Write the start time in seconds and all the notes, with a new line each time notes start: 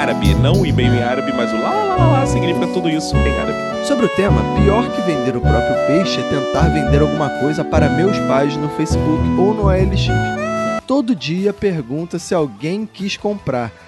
Already playing: B2 G#3 B3 E4 E5 G#5
0.00 E3
0.10 tambourine
0.24 D2 E3 G#3 B3, tambourine
0.28 E4
0.38 E1
0.52 F#1, tambourine
0.68 G#1, tambourine
0.82 A1 A2 A3 B3 C#4 E4 F#5
1.11 E5
1.39 A3 B3 C#4 E4
1.68 B3 C#4 E4
1.96 B1 B2 F#3 B3 D4 F#4 C#5
2.26 B1 B4
2.55 B3 D4 F#4 C#5
2.83 B3 D4 F#4 C#5
3.13 C#2 C#3 F#3 A3 C#4 A4 C#5
3.44 E5
3.70 F#3 A3 C#4 A4 D5
3.99 A3 C#4 A4 C#5
4.28 D2 D3 F#3 A3 B3 F#4 B4
4.57 D2 C#5
4.80 C#5
4.86 F#3 A3 B3 F#4 D5
5.14 A3 B3 F#4
5.43 D2 D3 B3 D4 F#4 F#5
5.75 E5
6.01 D3 B3 D4 F#4 D5
6.30 B3 D4 F#4
6.59 D2 D3 A3 D4 F#4 F#5
6.88 D2 D5
7.16 D3 A3 D4 F#4 F#5
7.45 A3 D4 F#4
7.74 E2 B2 E3 A3 B3 E4 F#5
8.07 E5
8.32 E3 A3 B3 E4 A4
8.61 E3 A3 B3 E4
8.90 E2 B2 E3 G#3 B3 E4 B4
9.19 E2
9.48 E3 G#3 B3 E4
9.63 D2
9.77 C#2 E3 G#3 B3 E4
9.92 B1
10.06 A1 A2 E3 A3 C#4 F#4 F#5
10.37 E5
10.64 E3 A3 C#4 F#4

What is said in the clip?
árabe, não o e-mail em árabe, mas o lá, lá, lá, lá, lá significa tudo isso em árabe. Sobre o tema, pior que vender o próprio peixe é tentar vender alguma coisa para meus pais no Facebook ou no ALX. Todo dia pergunta se alguém quis comprar,